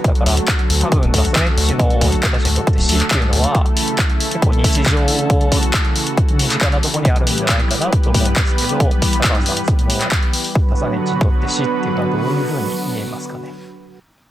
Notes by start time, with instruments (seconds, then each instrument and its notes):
Already playing: analog synth pad F#3 F#4
0.04 analog synth pad D3 A3 A4, kick, closed hi-hat
0.15 closed hi-hat
0.26 analog synth bass D2, open hi-hat
0.37 closed hi-hat
0.48 kick, clap, closed hi-hat
0.59 closed hi-hat
0.70 analog synth bass D2, open hi-hat
0.81 closed hi-hat
0.92 kick, closed hi-hat
1.03 analog synth bass D1, closed hi-hat
1.14 analog synth bass D2, kick, open hi-hat
1.25 closed hi-hat
1.36 kick, clap, closed hi-hat
1.47 closed hi-hat
1.57 analog synth bass D2, open hi-hat
1.69 closed hi-hat
1.79 kick, closed hi-hat
1.90 closed hi-hat
2.01 analog synth bass D2, kick, open hi-hat
2.12 closed hi-hat
2.23 kick, clap, closed hi-hat
2.34 closed hi-hat
2.45 analog synth bass D2, open hi-hat
2.56 closed hi-hat
2.67 kick, closed hi-hat
2.78 analog synth bass D1, closed hi-hat
2.89 analog synth bass D2, open hi-hat
3.00 clap, closed hi-hat
3.11 kick, clap, closed hi-hat
3.22 closed hi-hat
3.33 analog synth bass D2, open hi-hat
3.44 closed hi-hat
3.55 analog synth pad C#3 E3 E4, kick, closed hi-hat
3.66 closed hi-hat
3.77 open hi-hat
3.88 closed hi-hat
3.99 kick, clap, closed hi-hat
4.10 closed hi-hat
4.20 open hi-hat
4.31 closed hi-hat
4.42 kick, closed hi-hat
4.53 closed hi-hat
4.64 kick, open hi-hat
4.75 closed hi-hat
4.86 kick, clap, closed hi-hat
4.97 closed hi-hat
5.08 open hi-hat
5.19 closed hi-hat
5.30 analog synth pad F#4, kick, closed hi-hat
5.41 closed hi-hat
5.52 kick, open hi-hat
5.63 closed hi-hat
5.74 kick, clap, closed hi-hat
5.85 closed hi-hat
5.96 open hi-hat
6.07 closed hi-hat
6.17 kick, closed hi-hat
6.29 closed hi-hat
6.39 open hi-hat
6.50 clap, closed hi-hat
6.61 kick, clap, closed hi-hat
6.72 closed hi-hat
6.83 open hi-hat
6.94 closed hi-hat
7.05 analog synth pad G3 B3 G4 B4, kick, closed hi-hat
7.16 closed hi-hat
7.27 open hi-hat
7.38 closed hi-hat
7.49 kick, clap, closed hi-hat
7.60 closed hi-hat
7.71 open hi-hat
7.82 closed hi-hat
7.93 kick, closed hi-hat
8.03 closed hi-hat
8.14 kick, open hi-hat
8.25 closed hi-hat
8.36 kick, clap, closed hi-hat
8.47 closed hi-hat
8.58 open hi-hat
8.69 closed hi-hat
8.80 kick, closed hi-hat
8.91 closed hi-hat
9.02 kick, open hi-hat
9.13 closed hi-hat
9.24 kick, clap, closed hi-hat
9.35 closed hi-hat
9.46 open hi-hat
9.57 closed hi-hat
9.68 kick, closed hi-hat
9.79 closed hi-hat
9.90 open hi-hat
10.01 clap, closed hi-hat
10.12 kick, clap, closed hi-hat
10.23 closed hi-hat
10.33 open hi-hat
10.44 open hi-hat
10.55 analog synth pad D3 F#3 B3 F#4 B4, kick
11.21 kick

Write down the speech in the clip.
だから多分ダスネッチの人たちにとって死っていうのは結構日常身近なとこにあるんじゃないかなと思うんですけど佐川さん、うん、そのダサネッチにとって死っていうのはどういうふうに見えますかね？